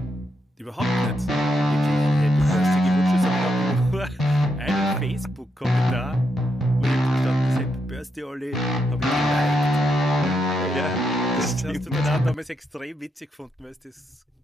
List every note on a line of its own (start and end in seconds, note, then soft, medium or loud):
0.00 0.22 B1 medium
0.80 1.03 B1 medium
0.80 1.04 B2 medium
1.05 1.28 B1 medium
1.28 2.48 D2 medium
1.28 2.49 D3 medium
2.49 3.21 F#2 loud
2.49 3.22 F#3 loud
3.23 3.70 B1 medium
3.23 3.70 B2 medium
3.72 4.10 B1 medium
4.20 4.42 D2 medium
4.20 4.43 D3 loud
4.44 4.67 B1 medium
4.68 4.91 G2 medium
4.68 4.91 G3 loud
4.92 5.31 B1 medium
5.65 5.87 B1 medium
5.65 5.88 B2 loud
5.88 6.11 B1 medium
6.13 6.36 B1 medium
6.37 6.59 B1 medium
6.61 6.83 B1 medium
6.83 7.55 C2 medium
6.83 7.56 C3 loud
7.57 7.96 B1 medium
8.53 8.77 B1 medium
8.53 8.77 B2 medium
8.78 9.02 B1 medium
9.02 10.22 D2 medium
9.02 10.22 D3 loud
10.23 10.94 F#2 medium
10.23 10.95 F#3 medium
10.95 11.42 B1 loud
10.95 11.43 B2 loud
11.44 11.83 B1 medium
11.92 12.14 D2 medium
11.92 12.15 D3 loud
12.15 12.34 B1 medium